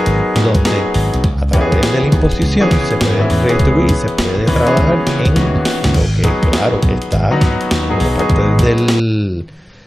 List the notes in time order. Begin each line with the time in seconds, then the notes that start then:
Already playing: F#3 B3 D#4 G#4 A#4
0.06 G#1, closed hi-hat
0.36 G#2, snare, closed hi-hat
0.55 kick, closed hi-hat
0.65 F#3 B3 D#4 G#4, snare, closed hi-hat
0.94 G#1, open hi-hat
1.14 B1, closed hi-hat
1.24 C#2, kick, closed hi-hat
1.53 E3 B3 C#4 G4, kick, closed hi-hat
1.61 G#4
1.72 kick, closed hi-hat
1.83 snare, closed hi-hat
2.02 muted slap bass stroke
2.12 D#2, kick, closed hi-hat
2.31 closed hi-hat
2.42 C#2, closed hi-hat
2.61 E3 B3 C#4 G#4
2.71 C#3, kick, snare, closed hi-hat
2.91 closed hi-hat
3.01 G#2, snare, closed hi-hat
3.19 E3 B3 C#4 E4
3.30 E2, open hi-hat
3.49 E3 B3 C#4 G#4, closed hi-hat
3.59 C#2, kick, closed hi-hat
3.89 kick, closed hi-hat
4.08 closed hi-hat
4.18 snare, closed hi-hat
4.38 muted slap bass stroke
4.47 D#2 E3 B3 C#4 B4, kick, open hi-hat
4.66 E3 B3 C#4 G#4, closed hi-hat
4.77 C#2, kick, closed hi-hat
5.06 C#3, snare, closed hi-hat
5.25 kick, closed hi-hat
5.35 C#2 D#3 B3 C#4 F#4, snare, closed hi-hat
5.42 E3
5.55 D#2
5.65 snare, open hi-hat
5.84 C#2, snare, closed hi-hat
5.94 G#1, kick, crash
6.23 F#3 B3 D#4 G#4, kick, closed hi-hat
6.43 kick, closed hi-hat
6.53 snare, closed hi-hat
6.72 muted slap bass stroke
6.83 B1, kick, closed hi-hat
7.02 closed hi-hat
7.12 G#1, closed hi-hat
7.31 F#3 B3 D#4 F#4
7.41 G#2, kick, snare, closed hi-hat
7.61 closed hi-hat
7.71 D#2, snare, closed hi-hat
7.89 F#3 B3 D#4 G#4
8.00 B1, open hi-hat
8.19 F#3 B3 D#4 G#4, closed hi-hat
8.30 G#1, kick, closed hi-hat
8.59 kick, closed hi-hat
8.78 closed hi-hat
8.88 snare, closed hi-hat